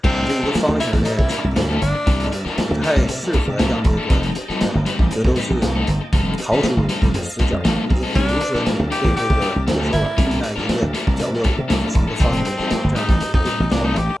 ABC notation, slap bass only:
X:1
M:4/4
L:1/16
Q:1/4=118
K:C
V:1 name="Slap bass" clef=bass
C,,2 z3 D,, z E,, z C, z C,, D,,2 G,,, z | C,,2 z3 D,, z C,, C, z2 C, C,, z E,,, z | F,,,2 z3 G,,, z A,,, z F,, z _B,,, C,,2 G,,, z | F,,,2 z3 G,,, z F,,, F,, z2 F,, A,,, z B,,, z |
C,,2 z3 D,, z E,, z C, z C,, D,,2 G,,, z | C,,2 z3 D,, z C,, C, z2 C, C,, z E,,, z | F,,,2 z3 G,,, z A,,, z F,, z A,,, C,,2 A,,, z |]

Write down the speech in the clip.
你这一个方形的场地呢。呃，不太适合让这个呃决斗士嗯逃出这个死角。那就比如说你被这个野兽啊困在一个角落里，就是一个方形的结构，这样呢你就不容易逃跑。